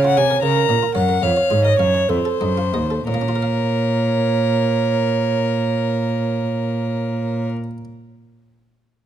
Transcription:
Already playing: harpsichord C#3, cello C#3, flute C#5
0.04 harpsichord F4, violin F#5
0.17 cello C3, harpsichord C3 C#5, violin G#5
0.30 harpsichord A#4
0.43 harpsichord C#3, cello C#3, flute A#4, violin A#5
0.56 harpsichord A#4
0.69 cello A#2, harpsichord A#2 C#4
0.82 harpsichord F4
0.95 harpsichord F#2 C#5, cello F#2, violin F#5
1.09 harpsichord A#4
1.22 harpsichord F2, cello F2, flute C#5, violin F5
1.37 harpsichord C#5
1.50 cello G#2, harpsichord G#2 F4
1.65 harpsichord A#4, violin D#5
1.79 cello F#2, harpsichord F#2 F5, violin C#5
1.94 harpsichord C#5
2.09 cello F2, harpsichord F2, flute A4, violin C5
2.25 harpsichord A4
2.41 cello F#2, harpsichord F#2 D#4
2.57 harpsichord F4
2.74 cello D#2, harpsichord D#2 D#5
2.90 harpsichord A4
3.07 harpsichord A#2, cello A#2, violin A#4, flute C#5
3.14 harpsichord A#3
3.21 harpsichord C#4
3.28 harpsichord F4
3.36 harpsichord A#4
3.42 harpsichord F5

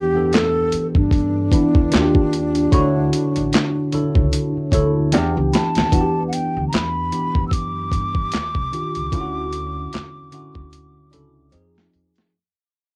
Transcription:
Already playing: upright bass E2, tine electric piano E3 B3 D4 G4, flute G4
0.14 tine electric piano E3 B3 D4 A4
0.33 flute A4, snare, clap, closed hi-hat
0.72 muted upright bass stroke, closed hi-hat
0.95 upright bass G2, flute D4, kick
1.11 kick, closed hi-hat
1.51 tine electric piano E3 B3 D4 E4, muted upright bass stroke, kick, closed hi-hat
1.75 upright bass E2, kick
1.91 upright bass D#2, tine electric piano D#3 D4 F4 F#4, snare, clap, closed hi-hat
2.01 tine electric piano G4
2.15 kick
2.33 closed hi-hat
2.55 closed hi-hat
2.72 upright bass D2, tine electric piano D3 E4 F#4 C#5, kick, closed hi-hat
3.13 closed hi-hat
3.36 upright bass A1, closed hi-hat
3.53 snare, clap, closed hi-hat
3.92 tine electric piano D3 E4 A4 C#5, muted upright bass stroke, closed hi-hat
4.15 upright bass C#2, kick
4.33 closed hi-hat
4.57 muted upright bass stroke
4.71 upright bass D2, tine electric piano D3 E4 A4 C#5, kick, closed hi-hat
5.12 upright bass E2, tine electric piano E3 B3 D4 G4 G5, snare, closed hi-hat
5.37 upright bass C#2
5.53 flute A5, tine electric piano B5, snare, closed hi-hat
5.75 upright bass D#2, snare, closed hi-hat
5.92 upright bass E2, tine electric piano E3 B3 D4 F#4, kick, closed hi-hat
6.01 tine electric piano G4
6.28 flute F#5
6.33 flute G5, closed hi-hat
6.57 upright bass D2
6.69 flute A#5
6.73 upright bass E2, flute B5, snare, clap, closed hi-hat
7.12 tine electric piano E3 B3 D4 G4, closed hi-hat
7.35 upright bass F#2, kick
7.48 flute E6, kick
7.53 flute D6, closed hi-hat
7.92 upright bass G2, kick, closed hi-hat
8.15 kick
8.32 upright bass D#2, snare, clap, closed hi-hat
8.55 upright bass C2, kick
8.71 tine electric piano D#3 D4 F4 G4, closed hi-hat
8.95 upright bass C#2, closed hi-hat
9.11 upright bass D2, tine electric piano D3 C#4 E4 F4, kick, closed hi-hat
9.21 tine electric piano F#4
9.53 closed hi-hat
9.93 upright bass E2, snare, clap, closed hi-hat
10.31 tine electric piano D3 C#4 E4 F#4, closed hi-hat
10.55 upright bass D2, kick
10.73 closed hi-hat
11.11 upright bass C#2, tine electric piano C#4 D4 E4 A4, closed hi-hat
11.51 upright bass F2, tine electric piano F3 C4 D#4 G#4, closed hi-hat
11.78 snare
11.93 upright bass E2, closed hi-hat
12.15 snare, closed hi-hat

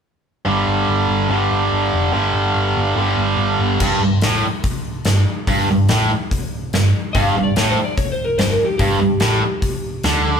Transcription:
0.45 picked electric bass G1, distorted electric guitar G2 D3 G3
0.67 picked electric bass G1
0.88 picked electric bass G1
1.09 picked electric bass G1
1.29 picked electric bass G1, distorted electric guitar G2 D3 G3
1.51 picked electric bass G1
1.71 picked electric bass G1
1.93 picked electric bass F1
2.13 picked electric bass G1, distorted electric guitar G2 D3 G3
2.34 picked electric bass G1
2.55 picked electric bass G1
2.77 picked electric bass G1
2.96 picked electric bass G1, distorted electric guitar G2 D3 G3
3.17 picked electric bass G1
3.37 picked electric bass G1
3.59 picked electric bass G1
3.80 picked electric bass G1, distorted electric guitar G2, kick, crash
3.99 picked electric bass G1
4.03 distorted electric guitar G2
4.21 picked electric bass A1, distorted electric guitar A2, snare, open hi-hat
4.64 kick, open hi-hat
5.05 picked electric bass G1, distorted electric guitar G2, snare, open hi-hat
5.47 picked electric bass G1, distorted electric guitar G2, kick, open hi-hat
5.69 picked electric bass G1, distorted electric guitar G2
5.89 picked electric bass A1, distorted electric guitar A2, snare, open hi-hat
6.31 kick, open hi-hat
6.73 picked electric bass G1, distorted electric guitar G2, snare, open hi-hat
7.13 picked electric bass G1, distorted electric guitar G2, electric slide guitar F5, kick, open hi-hat
7.35 picked electric bass G1, distorted electric guitar G2
7.44 electric slide guitar D5
7.54 picked electric bass A1, distorted electric guitar A2, electric slide guitar C#5, snare, open hi-hat
7.70 electric slide guitar C5
7.84 electric slide guitar D5
7.98 electric slide guitar C#5, kick, open hi-hat
8.12 electric slide guitar C5
8.24 electric slide guitar A#4
8.38 picked electric bass G1, distorted electric guitar G2, electric slide guitar C5, snare, open hi-hat
8.50 electric slide guitar A#4
8.65 electric slide guitar G4
8.78 picked electric bass G1, distorted electric guitar G2, electric slide guitar G4, kick, open hi-hat
9.00 picked electric bass G1, distorted electric guitar G2
9.20 picked electric bass A1, distorted electric guitar A2, snare, open hi-hat
9.62 kick, open hi-hat
10.04 picked electric bass D2, distorted electric guitar D3, snare, open hi-hat

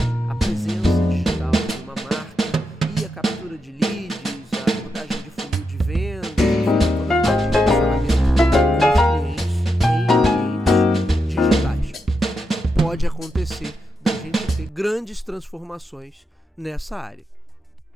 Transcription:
Already playing: grand piano A#4
0.00 upright bass A#2
0.41 upright bass G#2, kick, snare, hi-hat pedal
0.68 snare
0.83 upright bass F2, grand piano F3 G#3 B3 D4, kick, snare
1.26 upright bass D#2, snare
1.53 snare
1.68 snare, hi-hat pedal
1.96 snare
2.11 snare
2.39 snare
2.54 mid tom
2.81 mid tom
2.96 hi-hat pedal, mid tom
3.24 snare
3.82 snare
4.10 snare
4.25 snare, hi-hat pedal
4.53 snare
4.67 snare
4.95 snare
5.10 snare
5.38 snare
5.52 floor tom, hi-hat pedal
5.80 kick
5.95 kick
6.23 snare
6.38 upright bass G#2, grand piano F#3 A3 B3 D4, brush sweep, kick, snare, crash
6.67 grand piano G3 A#3 C4 D#4
6.80 upright bass D#2, kick, snare, hi-hat pedal
7.10 grand piano F4 F5
7.23 upright bass G#1, kick, snare, hi-hat pedal
7.27 grand piano G4 C5 D#5 G5
7.38 snare
7.52 grand piano G#4 C5 D#5 G#5, snare
7.66 upright bass A#1, grand piano G#3 C4 D4 G4, brush sweep, kick, snare
7.70 grand piano A#4 F5 G5 A#5
8.09 upright bass C2, kick, snare, hi-hat pedal
8.36 grand piano E4 E5, snare
8.52 upright bass D2, grand piano G#3 C4 D4 F4 G4 C5 D5 F5, kick, snare, hi-hat pedal
8.79 grand piano G#4 D5 F5 G#5, snare
8.95 upright bass D#2, grand piano A#4 F5 A#5, brush sweep, kick, snare
8.99 grand piano G5
9.37 upright bass F2, kick, snare, hi-hat pedal
9.66 snare
9.80 upright bass A#2, grand piano G5, kick, snare, hi-hat pedal
10.08 grand piano A#3 C4 D#4 F#4 A#5, snare
10.23 upright bass G#2, grand piano G#5, brush sweep, kick, snare
10.66 upright bass F#2, grand piano A#3 C4 D#4 F#4, kick, snare, hi-hat pedal
10.94 snare
11.09 upright bass D#2, kick, snare
11.37 grand piano A#3 C4 D#4 F4
11.51 upright bass C#2, snare
11.93 hi-hat pedal
12.08 kick
12.22 snare
12.36 snare
12.50 snare
12.65 kick
12.79 mid tom
13.21 hi-hat pedal
13.36 kick
13.50 snare
13.64 snare
14.06 snare
14.34 snare
14.48 kick, hi-hat pedal

